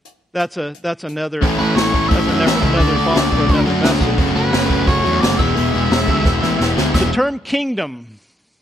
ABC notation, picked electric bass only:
X:1
M:4/4
L:1/8
Q:1/4=174
K:Emix
V:1 name="Picked electric bass" clef=bass
z8 | A,,, A,,, A,,, A,,, A,,, F,, A,,, C,, | D,, D,, D,, B,,, D,, F,, D,, B,,, | F,,, F,,, F,,, F,,, F,,, E,, F,,, E,,, |
E,,, E,,, E,,, D,, E,,, A,,, E,,, D,, | E,,, z6 z |]